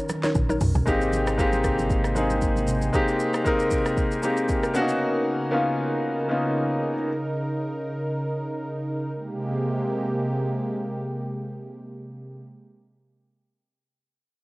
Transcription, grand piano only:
0.86 G#3 A#3 C4 D#4 G4
1.37 G#3 A#3 C4 D#4 G4
2.15 G#3 A#3 C4 D#4 G#4
2.93 G#3 A#3 C4 D#4 G4
3.44 G#3 A#3 C4 D#4 A#4
4.22 G#3 A#3 C4 D#4 G4
4.74 A#3 B3 C#4 D4 F#4
4.82 D#4
5.51 A#3 B3 C#4 D#4 F4
6.29 A#3 B3 C#4 D#4 F4

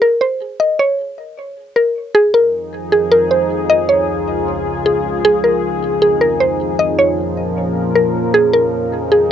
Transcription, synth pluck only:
0.02 A#4
0.21 C5
0.60 D#5
0.79 C#5
1.76 A#4
2.15 G#4
2.34 A#4
2.92 G#4
3.12 A#4
3.31 C5
3.70 D#5
3.89 C#5
4.86 G#4
5.25 G#4
5.44 A#4
6.02 G#4
6.21 A#4
6.40 C5
6.79 D#5
6.99 C#5
7.95 A#4
8.34 G#4
8.53 A#4
9.12 G#4

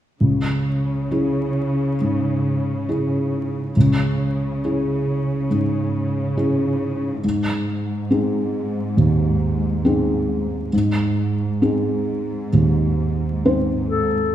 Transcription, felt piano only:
0.21 C#2
1.11 C#4 E4 G#4
2.01 G#2
2.89 C#4 E4 G#4
3.76 C#2
4.64 C#4 E4 G#4
5.50 G#2
6.37 C#4 E4 G#4
7.24 G#2
8.10 C4 D#4 G#4
8.97 D#2
9.85 C4 D#4 G#4
10.73 G#2
11.62 C4 D#4 G#4
12.53 D#2
13.45 C4 D#4 C5

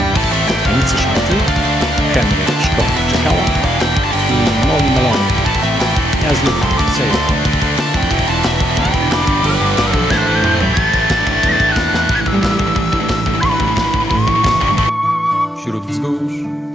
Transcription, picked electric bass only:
Already playing: G2
0.15 A1
0.31 A1
0.48 A1
0.65 E1
0.81 F1
0.99 F1
1.15 F1
1.32 C#2
1.48 D2
1.64 D2
1.81 D2
1.97 D2
2.14 D2
2.30 D2
2.48 D3
2.64 D#2
2.80 E1
2.97 E1
3.13 E1
3.30 E1
3.47 D2
3.64 E1
3.80 E1
3.96 G1
4.14 G1
4.30 G1
4.47 G1
4.63 G1
4.79 G1
4.96 G1
5.13 G2
5.29 G1
5.46 A1
5.63 A1
5.79 A1
5.96 E1
6.13 F1
6.30 F1
6.45 F1
6.63 C2
6.79 D2
6.96 D2
7.12 D2
7.28 D2
7.45 D2
7.62 D2
7.78 D3
7.94 F2
8.11 E1
8.28 E1
8.44 E1
8.60 E1
8.77 D2
8.94 E1
9.09 F1
9.27 G1
9.43 G1
9.60 G1
9.77 G1
9.93 B1
10.10 A1
10.27 A1
10.42 A2
10.59 A1
10.77 A1
10.94 A1
11.10 A1
11.26 A1
11.44 E2
11.60 A1
11.76 E2
11.93 E2
12.09 A1
12.26 A1
12.43 A1
12.59 A1
12.76 A1
12.93 A1
13.09 A1
13.26 A1
13.43 A1
13.60 A1
13.76 A1
13.94 A1
14.11 A1
14.44 F#1
14.61 G1
14.78 A1

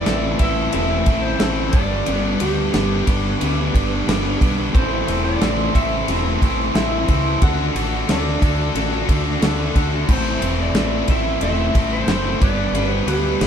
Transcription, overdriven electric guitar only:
0.05 A2 E3 C4 E4 A4
0.38 A2 E3 C4 E4 A4
0.72 A2 E3 C4 E4 A4
1.06 A2 E3 C4 E4 A4
1.38 A2 E3 C4 E4 A4
1.72 G2 D3 G3 B3 D4 G4
2.06 G2 D3 G3 B3 D4 G4
2.40 G2 D3 G3 B3 D4 G4
2.72 G2 D3 G3 B3 D4 G4
3.04 G2 D3 G3 B3 D4 G4
3.39 G2 D3 G3 B3 D4 G4
3.73 G2 D3 G3 B3 D4 G4
4.07 G2 D3 G3 B3 D4 G4
4.40 G2 D3 G3 B3 D4 G4
4.73 A2 E3 C4 E4 A4
5.07 A2 E3 C4 E4 A4
5.41 A2 E3 C4 E4 A4
5.74 A2 E3 C4 E4 A4
6.09 A2 E3 C4 E4 A4
6.42 A2 E3 C4 E4 A4
6.74 A2 E3 C4 E4 A4
7.08 A2 E3 C4 E4 A4
7.42 D3 D4 F#4 A4
7.75 D3 D4 F#4 A4
8.08 D3 D4 F#4 A4
8.43 D3 D4 F#4 A4
8.74 D3 D4 F#4 A4
9.08 D3 D4 F#4 A4
9.41 D3 D4 F#4 A4
9.74 D3 D4 F#4 A4
10.08 A2 A3 C4 E4 C5
10.42 A2 A3 C4 E4 C5
10.75 A2 A3 C4 E4 C5
11.09 A2 A3 C4 E4 C5
11.43 A2 A3 C4 E4 C5
11.75 A2 A3 C4 E4 C5
12.09 A2 A3 C4 E4 C5
12.42 G3 B3 D4 B4
12.75 G3 B3 D4 B4
13.07 G3 B3 D4 B4
13.41 G3 B3 D4 B4

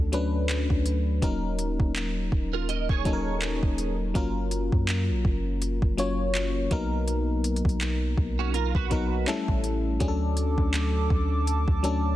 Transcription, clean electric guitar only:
2.53 F4 A#4
2.69 A#4 D#5
2.90 G#4 C#5
8.39 C#4 F#4
8.54 F4 A#4
8.75 F#4 B4

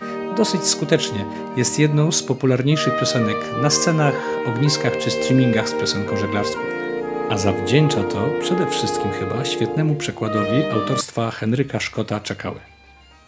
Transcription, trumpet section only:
Already playing: D#4
2.72 D#5
3.21 D5
3.70 C5
4.17 A#4
4.66 C5
5.60 A#4
6.07 C5
6.54 A#4
7.01 G#4
7.95 A#4
8.40 G#4
10.26 D#5
10.73 D5

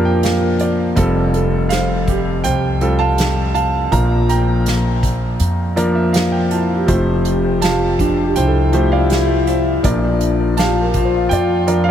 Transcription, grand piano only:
Already playing: A#1 A#2 F3 A#3 D4 F4 G4 A#4 A5
0.05 G5
0.23 F5
0.61 D5
0.96 F1 F2 G3 C4 F4 A4
1.69 C5 F5
2.44 C5 G5
2.81 G3 C4 F4 A4
2.99 F5 A5
3.54 F5 A5
3.91 A#1 A#2 F3 A#3 D4 A#4 F5 A#5
4.29 G5 A#5
5.76 F3 A#3 D4 A#4 D5
5.95 E5
6.13 F5
6.32 G5
6.51 A5
6.87 F1 F2 F3 A3 G4 C5
7.62 F5 A5
8.36 C5 G5
8.73 F3 A3 G4 C5
8.92 D5 F5
9.48 C5 E5
9.83 A#1 A#2 F3 D4 A#4 D5
10.57 F5 A5
11.29 D5 G5
11.67 F3 D4 A#4 D5
11.84 F5

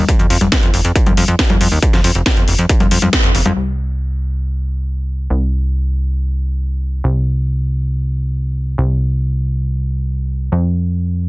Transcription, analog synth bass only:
0.19 F2
0.30 F2
0.41 F1
0.63 F2
0.74 F1
0.85 F2
1.06 F2
1.17 F2
1.28 F2
1.50 F2
1.61 F2
1.72 D#2
1.93 F2
2.04 F2
2.15 F1
2.37 F2
2.48 F1
2.59 F2
2.80 F2
2.91 F2
3.02 F2
3.24 F2
3.35 F1
3.46 F2
3.56 C2
5.30 C2
7.04 C2
8.78 C2
10.52 F2

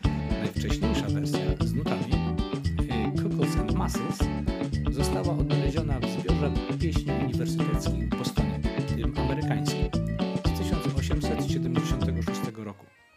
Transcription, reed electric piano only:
0.29 F#3 C#4 E4
0.83 F#3 C#4 E4
1.33 F#3 C#4 F#4
1.86 F#3 C#4 F#4
2.12 D4 F#4
2.27 G3 D4 F#4
2.91 G3 D4 F#4
3.58 G3 D4 F#4
4.46 F#3 C#4 E4
4.99 F#3 C#4 F#4
5.53 F#3 C#4 F#4
6.02 F#3 C#4 E4
6.30 D4 F#4
6.43 G3 D4 F#4
7.08 G3 D4 E4
7.74 G3 D4 E4
8.65 F#3 C#4 E4
9.18 F#3 C#4 E4 A5
9.43 F#5
9.68 F#3 C#4 F#4
9.95 D5
10.20 F#3 C#4 F#4 D5
10.46 D4 F#4
10.60 G3 D4 F#4
11.24 G3 D4 F#4
11.90 G3 D4 E4

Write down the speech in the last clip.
Najwcześniejsza wersja z nutami Cockles and Muscles została odnaleziona w zbiorze pieśni uniwersyteckich w Bostonie, tym amerykańskim, z 1876 roku.